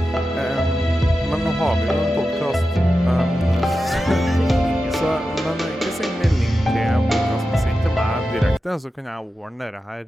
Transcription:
0.00 2.77 E2 soft
0.00 2.78 B2 soft
0.00 2.72 G#3 medium
0.00 2.78 G#3 medium
0.00 2.72 B3 medium
0.00 2.72 E4 medium
0.00 2.76 E4 medium
0.00 2.32 G#4 medium
0.00 2.72 B4 medium
0.00 2.72 E5 medium
0.00 2.78 G#5 medium
0.14 1.01 B4 medium
0.14 0.56 E5 medium
0.14 cross-stick medium
0.58 1.92 E5 medium
0.58 1.45 E5 medium
0.58 floor tom medium
0.81 floor tom medium
1.02 1.88 B4 medium
1.02 kick medium
1.02 floor tom medium
1.46 2.85 E5 medium
1.67 floor tom soft
1.88 2.85 B4 medium
1.88 2.56 D5 medium
1.88 cross-stick medium
2.33 2.85 G#4 medium
2.54 3.15 E5 medium
2.54 floor tom medium
2.75 3.33 F2 soft
2.75 6.20 F2 medium
2.75 3.33 C3 soft
2.75 3.34 F3 medium
2.75 6.24 F3 medium
2.75 6.20 A3 medium
2.75 6.20 D4 medium
2.75 6.20 F4 medium
2.75 6.20 C5 medium
2.75 6.20 D5 medium
2.75 floor tom medium
3.19 5.81 C4 medium
3.19 3.64 E5 medium
3.41 floor tom medium
3.63 4.50 C5 medium
3.63 4.52 G5 medium
3.63 cross-stick loud
4.06 4.46 F2 soft
4.06 4.46 C3 soft
4.06 4.47 F3 soft
4.06 4.94 A4 medium
4.06 floor tom soft
4.28 floor tom medium
4.50 5.37 C5 medium
4.50 5.33 F5 medium
4.50 kick medium
4.50 snare medium
4.94 7.98 A4 medium
4.94 snare medium
5.37 7.11 C5 medium
5.37 snare medium
5.59 snare medium
5.81 6.67 C4 medium
5.81 snare medium
6.03 snare medium
6.24 8.57 A2 medium
6.24 8.57 E3 medium
6.24 8.57 G3 medium
6.24 8.57 C4 medium
6.24 8.57 A4 medium
6.24 8.57 C5 medium
6.24 kick loud
6.24 floor tom loud
6.24 crash medium
6.66 7.94 A2 medium
6.66 7.94 G3 soft
6.66 7.54 C4 medium
6.66 7.94 C4 medium
6.66 7.11 G5 medium
6.88 floor tom medium
7.09 8.57 E4 medium
7.09 7.55 F5 medium
7.09 snare loud
7.53 8.41 C4 medium
7.53 7.95 E5 medium
7.53 kick medium
7.53 floor tom medium
7.76 floor tom medium
7.97 8.57 A4 medium
7.97 8.57 E5 medium
8.42 8.57 C4 medium
8.42 kick medium

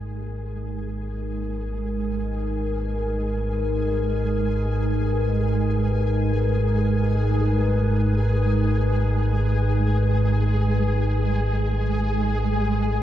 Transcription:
0.00 13.02 G#1 medium
0.00 13.02 G#2 medium
0.00 13.02 G#3 medium
0.00 13.02 D#4 medium
0.00 13.02 G#4 medium
0.00 13.02 A#4 medium
1.53 13.02 B4 medium

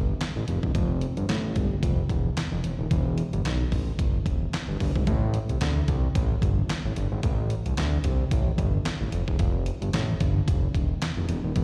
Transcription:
0.00 0.14 G1 medium
0.21 snare loud
0.21 clap medium
0.21 closed hi-hat loud
0.36 0.45 A1 medium
0.48 0.59 F1 medium
0.48 closed hi-hat medium
0.63 0.72 E1 medium
0.63 kick medium
0.75 1.07 F1 loud
0.75 kick loud
0.75 closed hi-hat medium
1.01 closed hi-hat medium
1.17 1.26 G1 medium
1.17 closed hi-hat medium
1.29 1.57 A1 loud
1.29 snare loud
1.29 clap medium
1.29 closed hi-hat loud
1.56 1.76 G1 medium
1.56 kick medium
1.56 closed hi-hat medium
1.83 2.03 F1 loud
1.83 kick loud
1.83 closed hi-hat loud
2.09 2.30 E1 loud
2.09 kick medium
2.09 closed hi-hat medium
2.37 snare loud
2.37 clap loud
2.37 closed hi-hat loud
2.52 2.61 F1 medium
2.64 2.75 E1 medium
2.64 closed hi-hat medium
2.79 2.88 D#1 medium
2.91 3.23 E1 loud
2.91 kick loud
2.91 closed hi-hat medium
3.18 closed hi-hat medium
3.33 3.42 G1 medium
3.33 closed hi-hat soft
3.45 3.66 B1 medium
3.45 snare loud
3.45 clap medium
3.45 closed hi-hat loud
3.72 3.92 A1 medium
3.72 kick medium
3.72 open hi-hat medium
3.99 4.19 G1 medium
3.99 kick loud
3.99 closed hi-hat loud
4.26 4.46 E1 medium
4.26 kick medium
4.26 closed hi-hat medium
4.53 snare loud
4.53 clap loud
4.53 closed hi-hat medium
4.68 4.77 G1 medium
4.80 4.92 G1 loud
4.80 kick medium
4.80 open hi-hat medium
4.96 5.05 G#1 medium
4.96 kick loud
5.07 5.39 A1 loud
5.07 kick loud
5.07 closed hi-hat medium
5.34 closed hi-hat medium
5.49 5.58 C2 medium
5.49 closed hi-hat medium
5.61 5.82 D2 loud
5.61 snare loud
5.61 clap medium
5.61 closed hi-hat loud
5.88 6.09 C2 medium
5.88 kick medium
5.88 closed hi-hat medium
6.15 6.36 A1 loud
6.15 kick loud
6.15 closed hi-hat loud
6.42 6.62 G1 medium
6.42 kick medium
6.42 closed hi-hat medium
6.69 snare loud
6.69 clap loud
6.69 closed hi-hat loud
6.85 6.94 A1 medium
6.96 7.08 G1 medium
6.96 closed hi-hat medium
7.12 7.21 G#1 medium
7.23 7.55 A1 loud
7.23 kick loud
7.23 closed hi-hat medium
7.50 closed hi-hat medium
7.66 7.75 C2 medium
7.66 closed hi-hat medium
7.77 7.98 D2 loud
7.77 snare loud
7.77 clap medium
7.77 closed hi-hat loud
8.04 8.25 C2 loud
8.04 kick medium
8.04 closed hi-hat medium
8.31 8.52 A1 medium
8.31 kick loud
8.31 closed hi-hat loud
8.58 8.79 G1 loud
8.58 kick medium
8.58 closed hi-hat medium
8.85 snare loud
8.85 clap loud
8.85 closed hi-hat loud
9.01 9.10 A1 medium
9.12 9.24 F1 medium
9.12 closed hi-hat medium
9.28 9.37 E1 loud
9.28 kick loud
9.39 9.71 F1 loud
9.39 kick loud
9.39 closed hi-hat medium
9.66 closed hi-hat medium
9.82 9.91 G1 medium
9.82 closed hi-hat medium
9.93 10.14 A1 loud
9.93 snare loud
9.93 clap medium
9.93 closed hi-hat loud
10.20 10.41 G1 medium
10.20 kick medium
10.20 closed hi-hat medium
10.48 10.68 F1 loud
10.48 kick loud
10.48 closed hi-hat loud
10.75 10.95 E1 loud
10.75 kick medium
10.75 closed hi-hat medium
11.02 snare loud
11.02 clap loud
11.02 closed hi-hat loud
11.17 11.26 F1 medium
11.29 11.40 E1 loud
11.29 closed hi-hat medium
11.44 11.53 D#1 medium
11.56 11.64 E1 loud
11.56 kick loud
11.56 closed hi-hat medium

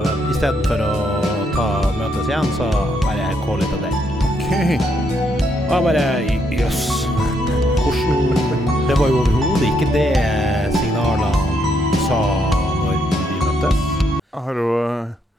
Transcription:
0.00 2.98 D3 medium
0.00 2.98 D4 medium
0.00 7.73 E4 medium
0.00 2.98 F#4 medium
0.00 2.98 A4 medium
0.05 0.31 D2 medium
0.05 0.35 F#4 medium
0.05 0.61 E6 medium
0.05 snare medium
0.05 closed hi-hat medium
0.34 0.61 C#2 medium
0.34 0.64 B3 medium
0.34 closed hi-hat soft
0.64 0.90 D2 medium
0.64 1.24 D4 medium
0.64 1.57 E6 loud
0.64 kick loud
0.64 closed hi-hat medium
0.94 1.33 D2 medium
0.94 closed hi-hat soft
1.23 1.52 E4 medium
1.23 snare loud
1.23 closed hi-hat medium
1.53 1.79 D2 medium
1.53 1.83 E4 medium
1.53 2.77 D6 medium
1.53 closed hi-hat soft
1.83 2.09 D2 medium
1.83 2.42 F#4 medium
1.83 kick medium
1.83 closed hi-hat medium
2.13 2.39 D2 medium
2.13 closed hi-hat soft
2.43 2.69 D2 loud
2.43 2.72 F#4 medium
2.43 snare medium
2.43 closed hi-hat medium
2.72 2.98 B1 medium
2.72 3.02 B3 medium
2.72 3.04 C#6 medium
2.72 kick medium
2.72 closed hi-hat soft
3.02 3.28 C#2 medium
3.02 7.73 C#3 medium
3.02 5.37 G3 medium
3.02 7.73 A3 medium
3.02 7.73 B3 medium
3.02 3.62 C#4 medium
3.02 3.95 B5 medium
3.02 kick loud
3.02 closed hi-hat medium
3.32 3.71 C#2 medium
3.32 closed hi-hat medium
3.61 3.91 E4 medium
3.61 snare loud
3.61 closed hi-hat medium
3.91 4.17 C#2 medium
3.91 4.21 E4 medium
3.91 4.21 A5 medium
3.91 closed hi-hat soft
4.20 4.47 C#2 loud
4.20 4.80 F#4 medium
4.20 4.52 A5 medium
4.20 kick medium
4.20 closed hi-hat medium
4.50 4.76 C#2 medium
4.50 4.82 G5 medium
4.50 closed hi-hat soft
4.80 5.06 C#2 loud
4.80 5.10 E4 medium
4.80 5.42 F#5 medium
4.80 snare medium
4.80 closed hi-hat medium
5.09 5.36 B1 medium
5.09 5.40 B3 medium
5.09 closed hi-hat soft
5.39 5.66 C#2 medium
5.39 5.99 C#4 medium
5.39 7.74 A4 medium
5.39 7.45 E5 medium
5.39 kick loud
5.39 closed hi-hat medium
5.69 6.08 C#2 medium
5.69 closed hi-hat medium
5.98 6.28 E4 medium
5.98 snare loud
5.98 closed hi-hat medium
6.28 6.55 C#2 medium
6.28 6.58 E4 medium
6.28 kick medium
6.28 closed hi-hat soft
6.58 6.84 C#2 medium
6.58 7.18 F#4 medium
6.58 kick medium
6.58 snare medium
6.73 snare soft
6.88 7.14 C#2 medium
6.88 7.20 C#6 medium
7.02 high tom medium
7.17 7.44 C#2 loud
7.17 7.48 E4 medium
7.17 7.80 B5 medium
7.17 mid tom medium
7.47 7.74 C#2 medium
7.47 7.77 B3 medium
7.47 floor tom medium
7.62 floor tom medium
7.77 8.03 D2 loud
7.77 10.13 D3 medium
7.77 10.13 D4 medium
7.77 14.20 E4 medium
7.77 8.36 F#4 medium
7.77 10.13 F#4 medium
7.77 10.13 A4 medium
7.77 8.33 A5 medium
7.77 kick loud
7.77 crash loud
8.07 8.46 D2 medium
8.36 8.66 E4 medium
8.36 snare loud
8.36 closed hi-hat medium
8.36 tambourine medium
8.67 8.93 D2 medium
8.67 8.96 F#4 medium
8.67 8.98 C#6 medium
8.96 9.22 D2 loud
8.96 9.55 E4 medium
8.96 9.42 B5 medium
8.96 kick medium
8.96 closed hi-hat medium
9.25 9.52 D2 medium
9.25 kick loud
9.42 10.18 A5 medium
9.55 9.82 D2 loud
9.55 9.85 F#4 medium
9.55 snare loud
9.55 closed hi-hat medium
9.55 tambourine medium
9.85 10.11 C#2 medium
9.85 10.15 D4 medium
10.15 10.41 D2 loud
10.15 12.50 E3 medium
10.15 10.74 F#3 medium
10.15 12.50 C4 medium
10.15 10.76 G5 medium
10.15 kick loud
10.15 closed hi-hat medium
10.45 10.84 D2 medium
10.74 11.04 E4 medium
10.74 11.20 A5 medium
10.74 snare loud
10.74 closed hi-hat medium
10.74 tambourine medium
11.04 11.30 D2 loud
11.04 11.33 F#4 medium
11.19 11.34 B5 medium
11.33 11.60 D2 loud
11.33 11.93 E4 medium
11.33 11.64 C6 loud
11.33 kick medium
11.33 closed hi-hat medium
11.63 11.89 D2 loud
11.63 12.55 B5 loud
11.93 12.19 D2 loud
11.93 12.23 G4 medium
11.93 snare loud
11.93 closed hi-hat medium
11.93 tambourine medium
12.23 12.49 C2 medium
12.23 12.52 E4 medium
12.52 12.78 D2 loud
12.52 14.20 A3 medium
12.52 14.20 C#4 medium
12.52 13.12 F#4 loud
12.52 13.39 C#6 loud
12.52 kick loud
12.52 closed hi-hat medium
12.82 13.21 D2 medium
13.11 13.41 E4 medium
13.11 snare loud
13.11 closed hi-hat medium
13.11 tambourine medium
13.41 13.68 D2 loud
13.41 13.70 F#4 medium
13.41 14.20 C#6 loud
13.71 13.97 D2 loud
13.71 14.20 E4 medium
13.71 kick medium
13.71 closed hi-hat medium
14.00 14.20 D2 loud
14.00 kick loud

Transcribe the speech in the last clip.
istedenfor å ta møtes igjen, så bare call it a day. OK. Og jeg bare Jøss. Hvordan Det var jo overhodet ikke det signalene sa når vi møttes. Har jo eh,